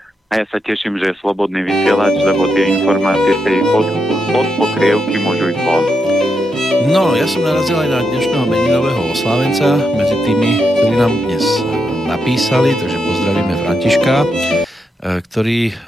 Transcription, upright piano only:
1.67 G2
1.84 G3 B3 D4
2.00 G3 B3 D4
2.16 D2
2.33 G3 B3 D4
2.48 G3 B3 D4
2.65 G2
2.81 G3 B3 D4
2.97 G3 B3 D4
3.12 D2
3.29 G3 B3 D4
3.45 G3 B3 D4
3.61 A2
3.78 F3 A3 C4
3.94 F3 A3 C4
4.10 A2
4.27 F3 A3 C4
4.42 F3 A3 C4
4.58 A2
4.76 F3 A3 C4
4.91 F3 A3 C4
5.07 A2
5.24 F3 A3 C4
5.39 F3 A3 C4
5.55 C3
5.72 G3 C4 E4
5.88 G3 C4 E4
6.04 G2
6.21 G3 C4 E4
6.37 G3 C4 E4
6.53 C3
6.70 G3 C4 E4
6.86 G3 C4 E4
7.02 G2
7.20 G3 C4 E4
7.35 G3 C4 E4
7.51 F2
7.68 A3 C4 F4
7.84 A3 C4 F4
7.99 C2
8.17 A3 C4 F4
8.32 A3 C4 F4
8.47 F2
8.65 A3 C4 F4
8.81 A3 C4 F4
8.97 C2
9.14 A3 C4 F4
9.29 A3 C4 F4
9.45 G2
9.62 G3 B3 D4
9.78 G3 B3 D4
9.93 D2
10.10 G3 B3 D4
10.27 G3 B3 D4
10.42 G2
10.59 G3 B3 D4
10.75 G3 B3 D4
10.91 D2
11.09 G3 B3 D4
11.24 G3 B3 D4
11.40 A2
11.58 A3 C4 E4
11.73 A3 C4 E4
11.89 E2
12.07 A3 C4 E4
12.22 A3 C4 E4
12.37 A2
12.55 A3 C4 E4
12.71 A3 C4 E4
12.87 E2
13.04 A3 C4 E4
13.19 A3 C4 E4
13.36 F2
13.52 F3 A3 C4
13.68 F3 A3 C4
13.84 C2
14.01 F3 A3 C4
14.17 F3 A3 C4
14.33 F2
14.50 F3 A3 C4

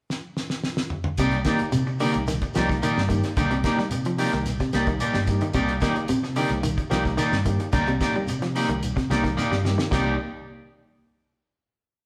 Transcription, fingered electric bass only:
1.18 C2
1.61 muted fingered electric bass stroke
1.75 C3
2.15 C2
2.56 C2
2.97 G2
3.37 C2
3.79 muted fingered electric bass stroke
3.91 C3
4.33 C2
4.74 C2
5.15 G2
5.54 C2
5.97 muted fingered electric bass stroke
6.10 C3
6.50 C2
6.91 C2
7.32 G2
7.74 C2
8.14 muted fingered electric bass stroke
8.27 C3
8.69 C2
9.10 C2
9.51 G2
9.92 C2

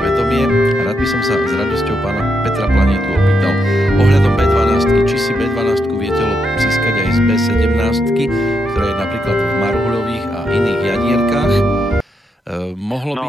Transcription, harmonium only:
Already playing: F3 A#3 G4
0.48 C3 A3
1.71 D3 C4 F4
2.66 A#3 E4
3.87 F3 A#3 G4
4.85 C3 A3
6.07 D3 C4 F4
7.05 F3 A#3 A#4
8.28 C3 G3 G4
10.45 A#2 F4

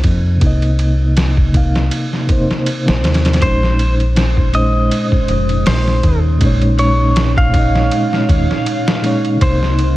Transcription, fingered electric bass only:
0.04 F2
0.42 C2
2.89 A#1
3.05 D#2
3.42 A#1
5.30 F1
5.67 A#1
6.04 D#2
6.41 A#1
8.29 D#2
9.42 C2

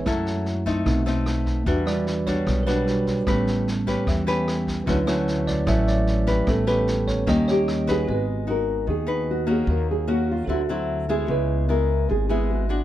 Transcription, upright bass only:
0.06 F#2
0.86 B1
1.66 E2
2.47 B1
3.27 A1
4.07 E2
4.88 D2
5.67 A1
6.47 A1
7.27 D#2
8.09 G#1
8.87 D#2
9.67 D#2
10.47 D2
11.28 C#2
12.10 G#1

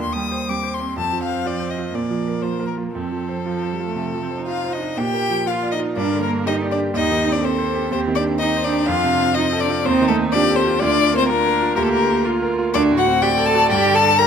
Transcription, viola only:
0.50 C4
0.98 C4
1.93 A#3
2.94 C4
3.46 F3
3.73 G3
3.86 A3
4.22 C4
4.36 D#4
4.74 D4
5.96 A#4
6.47 G4
6.94 G4
7.42 A4
7.92 G4
8.40 D#4
8.88 D4
9.37 C4
9.85 D#4
10.34 G4
10.82 F4
11.30 D4
11.76 G4
12.25 F4
12.75 F#4
13.22 D5
14.19 A#4

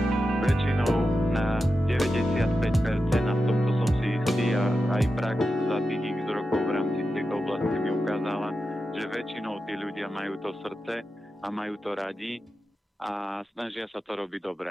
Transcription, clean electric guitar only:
Already playing: A3 D4 G4 B4
0.12 B4
0.29 G4
0.48 D4
0.68 G4

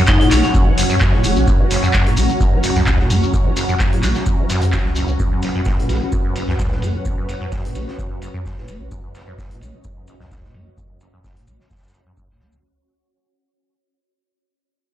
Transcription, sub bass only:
0.31 A#1
0.55 F#1
0.90 F#2
1.24 E1
1.36 A#1
1.48 F#1
2.17 A#1
2.76 C#2
3.10 F#2
3.34 F#1
4.03 A#1
4.27 F#1
4.62 F#2
4.85 C#2
5.08 C#2
5.20 F#1
5.89 A#1
6.48 C#2
6.82 F#2
7.06 F#1
7.75 A#1
7.99 F#1
8.34 F#2
8.68 E1
8.80 A#1
8.92 F#1
9.61 A#1
10.20 C#2
10.54 F#2
10.78 F#1
11.47 A#1
11.71 F#1
12.06 F#2
12.29 C#2
12.53 C#2

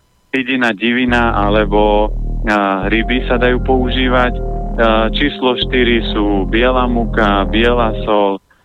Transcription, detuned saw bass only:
1.08 F1
1.60 D#1
2.82 F1
3.17 F1
3.69 F1
3.87 F1
4.39 D#1
5.61 F1
5.96 F1
6.48 F1
6.66 F1
7.18 D#1

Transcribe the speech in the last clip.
Hydina, divina alebo a, ryby sa dajú používať Číslo 4 sú biela muka, biela sol,